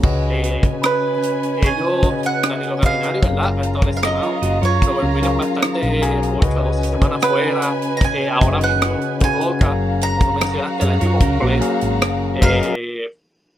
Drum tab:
CC |x---------------|----------------|----------------|----------------|
HH |--xxx-xxx-xxxxxx|xxxxxxxxx-xxxxxx|x-xxx-xxx-xxxxxx|x-xxx-xxx-xxx-xx|
SD |----r-------r--r|----r-------r--r|----r---r---r---|----r-------r--r|
BD |o--o----o-o---o-|o--o----o-------|o--o----o-o---o-|o--o----o-----o-|